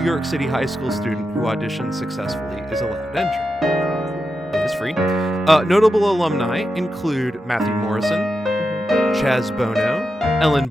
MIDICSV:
0, 0, Header, 1, 2, 480
1, 0, Start_track
1, 0, Key_signature, -5, "major"
1, 0, Tempo, 917431
1, 1185, Time_signature, 6, 3, 24, 8
1, 2136, Tempo, 879765
1, 5719, End_track
2, 0, Start_track
2, 0, Title_t, "Grand piano"
2, 0, Program_c, 0, 0
2, 0, Control_c, 0, 64, 127
2, 0, Note_on_c, 0, 41, 51
2, 0, Note_on_c, 0, 48, 41
2, 0, Note_on_c, 0, 68, 48
2, 0, Note_on_c, 0, 72, 65
2, 218, Note_on_c, 0, 57, 42
2, 441, Note_off_c, 0, 41, 0
2, 445, Note_off_c, 0, 48, 0
2, 453, Note_off_c, 0, 57, 0
2, 463, Note_on_c, 0, 44, 48
2, 467, Control_c, 0, 64, 0
2, 567, Control_c, 0, 64, 127
2, 673, Note_off_c, 0, 72, 0
2, 686, Note_off_c, 0, 68, 0
2, 709, Note_on_c, 0, 51, 36
2, 940, Note_on_c, 0, 60, 37
2, 1166, Note_off_c, 0, 44, 0
2, 1174, Note_off_c, 0, 51, 0
2, 1176, Note_off_c, 0, 60, 0
2, 1178, Note_on_c, 0, 37, 47
2, 1192, Control_c, 0, 64, 0
2, 1296, Control_c, 0, 64, 127
2, 1422, Note_on_c, 0, 73, 57
2, 1657, Note_on_c, 0, 77, 70
2, 1669, Note_off_c, 0, 73, 0
2, 1892, Note_on_c, 0, 51, 35
2, 1893, Note_on_c, 0, 75, 73
2, 1895, Note_on_c, 0, 53, 35
2, 1895, Note_on_c, 0, 68, 49
2, 1899, Note_on_c, 0, 61, 43
2, 1905, Note_off_c, 0, 77, 0
2, 2355, Note_off_c, 0, 75, 0
2, 2381, Note_on_c, 0, 75, 69
2, 2595, Note_off_c, 0, 51, 0
2, 2596, Note_off_c, 0, 37, 0
2, 2597, Note_off_c, 0, 53, 0
2, 2597, Note_off_c, 0, 68, 0
2, 2599, Note_off_c, 0, 61, 0
2, 2605, Note_off_c, 0, 75, 0
2, 2617, Note_on_c, 0, 73, 62
2, 2619, Note_on_c, 0, 42, 56
2, 2621, Note_on_c, 0, 66, 43
2, 2622, Note_on_c, 0, 70, 49
2, 2628, Control_c, 0, 64, 0
2, 2725, Control_c, 0, 64, 127
2, 3344, Note_on_c, 0, 54, 45
2, 3346, Note_on_c, 0, 58, 43
2, 3348, Note_on_c, 0, 61, 48
2, 3553, Note_off_c, 0, 73, 0
2, 3555, Note_off_c, 0, 66, 0
2, 3556, Note_off_c, 0, 70, 0
2, 4035, Note_off_c, 0, 42, 0
2, 4039, Note_off_c, 0, 54, 0
2, 4040, Note_off_c, 0, 58, 0
2, 4041, Note_off_c, 0, 61, 0
2, 4053, Note_on_c, 0, 44, 62
2, 4064, Control_c, 0, 64, 0
2, 4153, Control_c, 0, 64, 127
2, 4288, Note_on_c, 0, 75, 71
2, 4515, Note_off_c, 0, 75, 0
2, 4521, Note_on_c, 0, 72, 68
2, 4759, Note_on_c, 0, 75, 77
2, 4766, Note_on_c, 0, 56, 44
2, 4766, Note_on_c, 0, 58, 42
2, 4769, Note_on_c, 0, 60, 49
2, 4770, Note_off_c, 0, 72, 0
2, 4775, Note_on_c, 0, 70, 51
2, 4778, Note_on_c, 0, 72, 55
2, 5222, Note_off_c, 0, 75, 0
2, 5230, Note_on_c, 0, 75, 77
2, 5466, Note_off_c, 0, 75, 0
2, 5469, Note_off_c, 0, 56, 0
2, 5469, Note_off_c, 0, 58, 0
2, 5470, Note_off_c, 0, 60, 0
2, 5471, Note_off_c, 0, 44, 0
2, 5474, Note_off_c, 0, 70, 0
2, 5475, Note_off_c, 0, 72, 0
2, 5479, Note_on_c, 0, 77, 74
2, 5488, Note_on_c, 0, 39, 53
2, 5502, Control_c, 0, 64, 0
2, 5504, Note_on_c, 0, 70, 53
2, 5601, Control_c, 0, 64, 127
2, 5719, Note_off_c, 0, 39, 0
2, 5719, Note_off_c, 0, 70, 0
2, 5719, Note_off_c, 0, 77, 0
2, 5719, End_track
0, 0, End_of_file